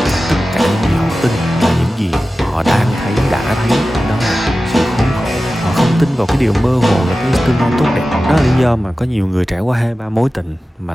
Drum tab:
CC |x---------------|----------------|x---------------|----------------|
HH |----o---o---o---|o---o---o---o---|----o---o---o---|o---o-----------|
SD |----o-------o---|----o-------o---|----o-------o---|----o---o-------|
T1 |----------------|----------------|----------------|----------oo----|
T2 |----------------|----------------|----------------|------------o---|
FT |----------------|----------------|----------------|--------------oo|
BD |o-o---o---------|o-o-----o-----o-|--o---o---------|o-o-----o-------|

CC |x---------------|
HH |----------------|
SD |----------------|
T1 |----------------|
T2 |----------------|
FT |----------------|
BD |o---------------|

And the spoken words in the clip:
Và tất cả những gì họ tin là những gì họ đang thấy, đã thấy, đó là sự khốn khổ. Họ không tin vào cái điều mơ hồ là cái tương lai tốt đẹp. Đó là lý do mà có nhiều người trải qua hai ba mối tình mà